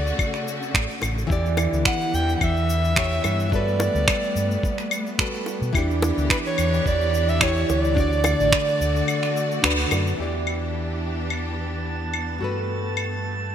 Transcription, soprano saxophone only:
0.00 1.03 D5 loud
1.87 2.16 F#5 loud
2.14 2.35 G5 loud
2.36 2.45 F#5 medium
2.43 3.52 E5 loud
3.53 5.15 D5 loud
6.31 6.37 B4 medium
6.47 6.84 C#5 loud
6.87 7.31 D5 loud
7.29 7.44 E5 loud
7.42 7.70 C#5 loud
7.71 9.88 D5 loud

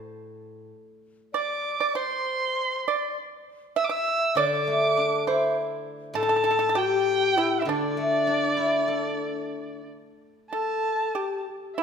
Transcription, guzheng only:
0.00 0.69 A2 medium
4.35 6.15 D3 medium
4.67 5.86 A3 soft
4.97 6.16 D4 medium
5.27 6.46 E4 medium
6.14 7.66 A2 medium
7.65 9.52 D3 medium
7.97 9.21 A3 medium
8.27 9.53 D4 medium
8.57 9.86 E4 medium
8.88 10.19 A4 medium

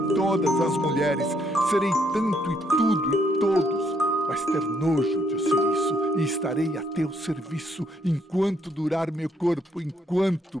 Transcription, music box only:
0.00 0.46 D#4 medium
0.00 0.46 F5 medium
0.00 0.47 D#6 medium
0.10 0.46 G4 medium
0.46 1.94 C4 medium
0.46 1.53 A#5 medium
0.84 2.32 A#4 medium
1.20 2.73 D5 medium
1.55 1.91 C6 medium
1.55 1.95 D6 medium
1.92 2.73 C4 medium
1.92 2.74 C6 medium
2.33 2.73 A#4 medium
2.70 4.46 D#4 medium
2.70 3.99 D#6 medium
3.13 4.96 G4 medium
3.56 5.52 F5 medium
4.00 5.50 D#6 medium
4.48 5.45 D#4 medium
4.97 5.51 G4 medium
5.46 9.81 D#4 medium
5.51 9.86 G4 medium
5.51 9.86 D#6 medium
5.57 9.92 F5 medium

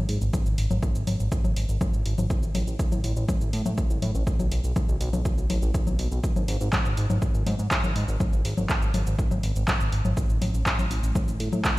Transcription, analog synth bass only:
0.09 0.18 G#2 medium
0.21 0.30 G#1 medium
0.46 0.54 G#1 medium
0.58 0.67 G#1 loud
0.71 0.79 G#1 medium
0.95 1.04 G#1 medium
1.07 1.16 G#1 loud
1.20 1.28 G#1 medium
1.44 1.53 G#1 medium
1.56 1.65 G#1 loud
1.69 1.77 G#1 medium
1.94 2.02 G#1 medium
2.06 2.14 G#1 loud
2.18 2.27 G#1 medium
2.43 2.51 A1 medium
2.55 2.64 A1 loud
2.67 2.76 A1 medium
2.92 3.00 A1 medium
3.04 3.13 A1 loud
3.17 3.25 A1 medium
3.41 3.49 A1 medium
3.53 3.62 A2 loud
3.66 3.74 A2 medium
3.90 3.99 A1 medium
4.02 4.11 A2 medium
4.15 4.23 A1 medium
4.39 4.48 B1 medium
4.52 4.60 B1 loud
4.64 4.72 B1 medium
4.89 4.97 B1 medium
5.01 5.09 B1 loud
5.13 5.22 B1 medium
5.38 5.46 B1 medium
5.50 5.59 A1 loud
5.62 5.71 A1 medium
5.87 5.95 B1 medium
5.99 6.08 B1 medium
6.12 6.20 B1 loud
6.36 6.45 G#1 medium
6.48 6.57 G#1 loud
6.61 6.69 G#1 medium
6.85 6.94 G#1 medium
6.97 7.06 G#1 medium
7.10 7.18 G#1 medium
7.34 7.43 G#1 medium
7.46 7.55 G#2 loud
7.59 7.67 G#2 medium
7.84 7.92 G#1 medium
7.96 8.04 G#2 medium
8.08 8.17 G#1 medium
8.33 8.41 G#1 medium
8.45 8.54 G#1 loud
8.57 8.66 G#1 medium
8.82 8.90 G#1 medium
8.94 9.03 G#1 loud
9.07 9.15 G#1 medium
9.31 9.40 G#1 medium
9.43 9.52 G#1 medium
9.56 9.64 G#1 medium
9.80 9.89 G#1 medium
9.92 10.01 G#1 loud
10.05 10.13 G#1 loud
10.30 10.38 A1 medium
10.42 10.50 A1 loud
10.54 10.63 A1 medium
10.79 10.87 A1 medium
10.91 11.00 A1 loud
11.03 11.12 A1 medium
11.28 11.36 A1 medium
11.40 11.49 A2 loud
11.53 11.61 A2 medium

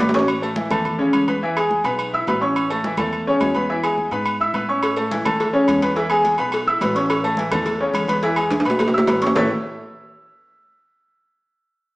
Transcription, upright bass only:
0.00 0.65 A1 medium
0.70 1.10 E2 medium
1.13 1.79 E2 medium
1.84 2.24 B1 loud
2.27 2.93 A1 medium
2.98 3.38 E2 medium
3.40 4.06 E2 medium
4.11 4.51 G#2 medium
4.54 5.20 A2 medium
5.26 5.65 E2 medium
5.68 6.33 E2 medium
6.39 6.78 B1 medium
6.81 7.46 A1 medium
7.51 7.91 E2 loud
7.94 8.59 E2 medium
8.65 9.05 B1 medium
9.07 9.32 A1 medium
9.36 9.49 A1 loud

